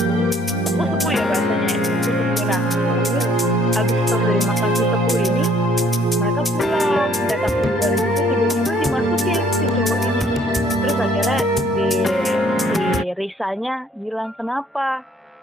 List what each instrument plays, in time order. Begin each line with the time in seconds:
Already playing: string machine G2 F3 A#3 G4 G5, grand piano G3 A#3 D4 F4 A4
0.32 open hi-hat, shaker
0.48 shaker
0.66 open hi-hat, shaker
1.00 open hi-hat, shaker
1.14 string machine A#2 F3 G#4 C5, grand piano G#3 C4 C#4 F4 A#4, shaker
1.35 open hi-hat, shaker
1.69 open hi-hat, shaker
1.84 shaker
2.03 shaker
2.37 open hi-hat, shaker
2.52 shaker
2.71 shaker
3.05 open hi-hat, shaker
3.21 shaker
3.39 open hi-hat, shaker
3.73 open hi-hat, shaker
3.89 shaker
4.07 open hi-hat, shaker
4.41 open hi-hat, shaker
4.57 shaker
4.75 open hi-hat, shaker
5.09 open hi-hat, shaker
5.25 shaker
5.44 shaker
5.78 open hi-hat, shaker
5.93 shaker
6.12 open hi-hat, shaker
6.46 open hi-hat, shaker
6.59 string machine G2 G3 A#3 F4 A5, grand piano G3 A#3 D4 F4 A5, clean electric guitar G4, shaker
6.80 open hi-hat, high bongo, shaker
6.96 clean electric guitar D5
7.14 open hi-hat, shaker
7.29 clean electric guitar C5, high bongo, shaker
7.48 low conga, shaker
7.64 high conga
7.82 clean electric guitar A#4, open hi-hat, shaker
7.97 clean electric guitar A#4, high bongo, shaker
8.16 shaker
8.50 open hi-hat, high bongo, shaker
8.66 clean electric guitar A4, shaker
8.84 open hi-hat, high conga, shaker
9.18 open hi-hat, high bongo, shaker
9.34 string machine E5, shaker
9.53 open hi-hat, shaker
9.68 high bongo
9.86 open hi-hat, shaker
10.02 shaker
10.21 low conga, shaker
10.36 high bongo, high conga
10.55 open hi-hat, low conga, shaker
10.70 shaker
10.89 high bongo, shaker
11.23 open hi-hat, shaker
11.38 clean electric guitar A#4, shaker
11.57 open hi-hat, high bongo, high conga, shaker
11.91 open hi-hat, shaker
12.05 string machine A#2 F3 G#3 C5, grand piano G#3 C4 C#4 F4 A#4, clean electric guitar C5, riser, high bongo, shaker
12.25 open hi-hat, shaker
12.59 open hi-hat, shaker
12.75 clean electric guitar G#4, high bongo, shaker
12.94 low conga, shaker